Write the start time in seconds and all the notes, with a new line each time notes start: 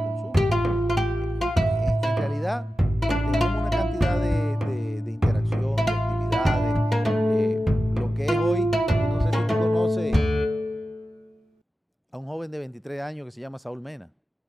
Already playing: A2 E4
0.34 A1 G4, frame drum
0.52 F4
0.65 frame drum
0.90 F4
0.97 G4
1.41 F4
1.56 A1 E4, frame drum
1.87 A2
2.03 E4
2.17 frame drum
2.79 A1, frame drum
3.02 E4
3.09 D4, frame drum
3.34 E4
3.41 F4
3.72 E4
4.01 A1 D4, frame drum
4.31 A2
4.61 frame drum
5.22 A1, frame drum
5.52 frame drum
5.78 E4
5.87 F4
6.32 E4
6.45 A1 D4, frame drum
6.75 A2
6.92 A#3
7.05 A3, frame drum
7.67 A1, frame drum
7.97 frame drum
8.28 F4
8.73 E4
8.88 A1 D4, frame drum
9.20 A2
9.33 A#3 C#4
9.49 A3, frame drum
10.13 D2 D3, frame drum